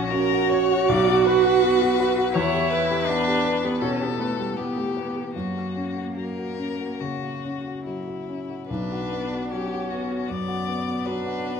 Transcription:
0.00 0.85 A#1 medium
0.00 0.13 C#4 loud
0.00 0.12 F#4 medium
0.00 0.33 F#4 medium
0.00 0.52 C#5 medium
0.10 0.44 C#4 medium
0.10 2.32 F#4 loud
0.10 0.50 A#4 loud
0.33 0.63 F#4 medium
0.49 0.89 C#5 loud
0.49 0.81 C#5 medium
0.71 0.89 F#4 medium
0.88 2.30 B1 medium
0.88 1.25 D5 loud
1.09 1.37 F#4 medium
1.24 2.35 B4 loud
1.24 1.55 B4 medium
1.45 1.73 F#4 medium
1.64 1.92 B3 medium
1.82 2.10 F#4 medium
2.00 2.28 B4 medium
2.18 2.35 F#4 medium
2.33 3.77 E2 medium
2.33 3.08 E4 loud
2.33 2.71 C#5 loud
2.54 2.82 G4 medium
2.70 3.80 B4 loud
2.70 3.01 B4 medium
2.91 3.19 G4 medium
3.07 3.37 B3 medium
3.07 3.67 D4 loud
3.28 3.56 G4 medium
3.45 3.74 B4 medium
3.64 3.83 B3 loud
3.64 3.93 G4 medium
3.81 4.11 B2 medium
3.81 4.03 C#4 loud
3.81 4.58 A4 medium
4.01 4.20 B3 medium
4.01 4.31 G4 medium
4.18 4.39 A3 medium
4.18 4.50 B4 medium
4.38 4.58 G3 medium
4.38 4.69 G4 medium
4.56 4.78 B3 medium
4.56 4.88 B3 medium
4.56 5.33 G4 medium
4.76 4.96 A3 medium
4.76 5.07 G4 medium
4.95 5.34 B3 medium
4.95 5.27 B4 medium
5.16 5.35 G4 soft
5.34 6.97 F#2 medium
5.34 8.23 A#3 medium
5.34 6.06 F#4 medium
5.56 5.88 F#4 soft
5.76 6.08 C#4 soft
5.97 6.29 F#4 soft
6.16 6.50 F#3 soft
6.16 7.02 A#4 medium
6.38 6.71 F#4 soft
6.59 6.92 C#4 soft
6.80 7.13 F#4 soft
7.00 7.34 C#3 soft
7.00 7.85 F#4 medium
7.22 7.56 F#4 soft
7.45 7.77 C#4 soft
7.66 7.98 F#4 soft
7.85 8.19 F#3 soft
7.85 8.66 E4 soft
8.07 8.40 F#4 soft
8.29 8.61 C#4 soft
8.50 8.70 F#4 soft
8.67 10.25 B1 medium
8.67 9.53 D4 medium
8.67 9.46 B4 medium
8.92 9.24 F#4 soft
9.13 9.45 B3 soft
9.33 9.64 F#4 soft
9.50 9.84 F#3 soft
9.50 10.30 C#4 medium
9.50 9.91 G4 medium
9.72 10.03 F#4 soft
9.90 10.22 B3 soft
9.90 10.30 F#4 medium
10.11 10.41 F#4 soft
10.28 10.59 F#2 soft
10.28 11.07 B3 medium
10.28 11.07 D5 medium
10.48 10.78 F#4 medium
10.67 10.98 B3 medium
10.87 11.17 F#4 soft
11.05 11.37 F#3 medium
11.05 11.60 D4 medium
11.05 11.60 B4 medium
11.26 11.55 F#4 medium
11.45 11.60 B3 medium

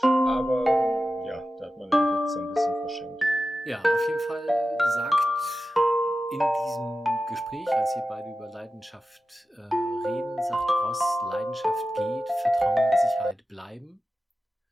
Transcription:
0.03 0.65 C4 medium
0.03 0.65 C5 medium
0.03 0.67 C6 loud
0.66 1.89 A#4 medium
0.66 1.89 E5 medium
0.66 1.30 G5 loud
1.92 2.54 D4 medium
1.92 2.54 D5 medium
1.92 3.21 D6 loud
2.56 3.81 A4 medium
2.56 3.81 F5 medium
3.21 3.85 A6 loud
3.84 4.46 A#4 medium
3.84 4.46 A#5 medium
3.84 4.79 G6 loud
4.48 5.71 D5 medium
4.48 5.72 F5 medium
4.80 5.11 F6 loud
5.12 5.75 D6 loud
5.76 6.38 A#4 medium
5.76 6.38 A#5 medium
5.76 6.40 C6 loud
6.40 7.68 D5 medium
6.40 7.68 G5 medium
6.40 7.05 A#5 medium
7.06 7.72 A5 loud
7.67 9.66 C5 medium
7.67 9.67 E5 soft
7.72 9.39 G5 medium
9.71 11.61 F4 medium
9.71 10.52 A5 medium
10.05 10.56 C5 medium
10.38 10.88 F5 medium
10.53 10.69 C6 medium
10.69 11.20 C5 soft
10.69 11.01 D6 loud
11.01 11.52 F5 soft
11.01 11.65 C6 medium
11.33 11.65 C5 medium
11.65 13.31 A4 medium
11.65 12.44 A5 medium
11.97 12.48 C5 medium
12.29 12.44 F5 medium
12.45 12.60 F5 medium
12.61 13.11 C5 soft
12.61 12.76 G5 medium
12.77 12.92 E5 loud
12.92 13.31 F5 loud
13.24 13.31 C5 medium

